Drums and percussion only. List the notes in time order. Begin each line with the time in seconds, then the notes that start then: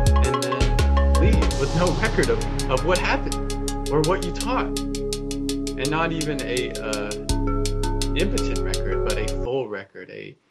0.06 closed hi-hat
0.16 low woodblock
0.24 open hi-hat
0.34 low woodblock
0.42 closed hi-hat
0.52 low woodblock
0.61 snare, open hi-hat
0.79 snare, closed hi-hat, low woodblock
0.97 low woodblock
1.15 closed hi-hat, low woodblock
1.33 kick, closed hi-hat
1.42 snare, low woodblock
1.51 closed hi-hat
1.87 closed hi-hat
2.05 closed hi-hat
2.23 closed hi-hat
2.41 closed hi-hat
2.59 closed hi-hat
2.77 closed hi-hat
2.95 closed hi-hat
3.32 closed hi-hat
3.50 closed hi-hat
3.68 closed hi-hat
3.86 closed hi-hat
4.04 closed hi-hat
4.22 closed hi-hat
4.41 closed hi-hat
4.77 closed hi-hat
4.95 closed hi-hat
5.13 closed hi-hat
5.31 closed hi-hat
5.49 closed hi-hat
5.67 closed hi-hat
5.85 closed hi-hat
6.21 closed hi-hat
6.39 closed hi-hat
6.57 closed hi-hat
6.75 closed hi-hat
6.93 closed hi-hat
7.11 closed hi-hat
7.29 closed hi-hat
7.65 closed hi-hat
7.83 closed hi-hat
8.02 closed hi-hat
8.20 closed hi-hat
8.38 closed hi-hat
8.56 closed hi-hat
8.74 closed hi-hat
9.10 closed hi-hat
9.28 closed hi-hat